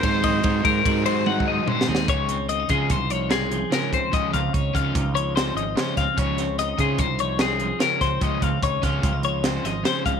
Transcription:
<<
  \new Staff \with { instrumentName = "Clean electric guitar" } { \time 5/4 \key des \major \tempo 4 = 147 c''8 ees''4 bes'4 c''8 ges''8 ees''8 c''8 aes'8 | des''4 ees''8 aes'8 c''8 des''8 aes'4 bes'8 c''8 | ees''8 f''8 des''8 f''4 des''8 c''8 ees''8 c''8 f''8 | des''4 ees''8 aes'8 c''8 des''8 aes'4 bes'8 c''8 |
ees''8 f''8 des''8 f''4 des''8 c''8 ees''8 c''8 f''8 | }
  \new Staff \with { instrumentName = "Trumpet" } { \time 5/4 \key des \major c''1 r4 | r1 r4 | r1 r4 | r1 r4 |
r1 r4 | }
  \new Staff \with { instrumentName = "Clean electric guitar" } { \time 5/4 \key des \major << { ees'8 c'8 ees'4 ges'8 c'8 ees'4 c'16 ees'16 c'8 | r8 c'8 c'16 ees'16 f'8 ees'4 c'4. c'8 | r8 c'8 ees'8 f'8 ees'4 c'4. c'8 | r8 c'8 ees'8 f'8 ees'4 c'4. c'8 |
r8 c'8 ees'8 f'8 c'16 ees'8. c'4. c'8 | } \\ { <aes, ees>4 ees4. aes,4. aes,4 | des2~ des8 f4 f8 des4 | des2~ des8 f4 f8 des4 | des2~ des8 f4 f8 des4 |
des2~ des8 f4 f8 des4 | } >> }
  \new Staff \with { instrumentName = "Overdriven electric guitar" } { \clef bass \time 5/4 \key des \major <aes, ees ges c' ees'>8 <ges c' ees'>8 <aes, ees ges c' ees'>8 <ges c' ees'>8 <ees ges c' ees'>8 <aes, ees ges c' ees'>8 <ees ges c' ees'>8 <ges c' ees'>8 <aes, ees ges c' ees'>8 <ges c' ees'>8 | <des f aes des'>8 r4 <des f aes des'>8 r4 <des f aes des'>8 r8 <des f aes des'>8 r8 | <des f aes des'>8 r4 <des f aes des'>8 r4 <des f aes des'>8 r8 <des f aes des'>8 r8 | <des f aes des'>8 r4 <des f aes des'>8 r4 <des f aes des'>8 r8 <des f aes des'>8 r8 |
<des f aes des'>8 r4 <des f aes des'>8 r4 <des f aes des'>8 r8 <des f aes des'>8 r8 | }
  \new Staff \with { instrumentName = "Fingered electric bass" } { \clef bass \time 5/4 \key des \major aes,4 aes,8 aes,8 aes,2 r8 ees,8 | des,4. des8 c,2 r8 des,8 | des,8 des,8 des,8 des,8 des,4. aes,,8 r8 des,16 r16 | des,4. des8 c,2 r8 des,8 |
des,8 des,8 des,8 des,8 des,4. aes,,8 r8 des,8 | }
  \new DrumStaff \with { instrumentName = "Drums" } \drummode { \time 5/4 <bd cymr>8 <bd cymr>8 <bd cymr>8 <bd cymr>8 <bd cymr>8 cymr8 \tuplet 3/2 { tommh8 bd8 r8 toml8 sn8 sn8 } | <hh bd>8 hh8 hh8 <hh bd>8 <hh bd>8 hh8 <hh sn>8 hh8 <hh sn>8 <hh bd>8 | <hh bd>8 <hh bd>8 <hh bd>8 <hh bd>8 <hh bd>8 hh8 <hh sn>8 hh8 <hh sn>8 <hh bd sn>8 | <hh bd>8 <hh sn>8 <hh sn>8 <hh bd>8 <hh bd>8 hh8 <hh sn>8 hh8 <hh sn>8 <hh bd sn>8 |
<hh bd>8 <hh bd>8 <hh bd>8 <hh bd sn>8 <hh bd>8 hh8 <hh sn>8 <hh sn>8 <hh sn>8 <hh bd>8 | }
>>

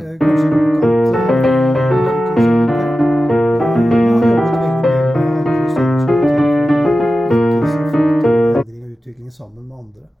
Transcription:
\new Staff \with { instrumentName = "Grand piano" } { \time 4/4 \key g \phrygian \tempo 4 = 194 r8 <ees d' ees'>4 <ees d' ees'>4 <bes, bes bes'>4 <ges ges' a'>8 | <c c' c''>8 <c c' c''>4 <c c' c''>8 <fis fis' a'>8 <fis fis' a'>4 <bes, bes bes'>8~ | <bes, bes bes'>8 <d d' f'>4 <d d' f'>4 <bes, bes bes'>4 <fes fes' g'>8 | <bes, bes bes'>8 <bes, bes bes'>4 <bes, bes bes'>8 <e e' g'>8 <e e' g'>4 <c c' c''>8~ |
<c c' c''>8 <ees ees' f'>4 <ees ees' f'>4 <c c' c''>4 <f f' aes'>8 | <d d' d''>8 <d d' d''>4 <d d' d''>8 <f f' aes'>8 <f f' aes'>4 <bes, bes bes'>8~ | <bes, bes bes'>8 <ees d' ees'>4 <ees d' ees'>4 <bes, bes bes'>4 <des des' f'>8 | }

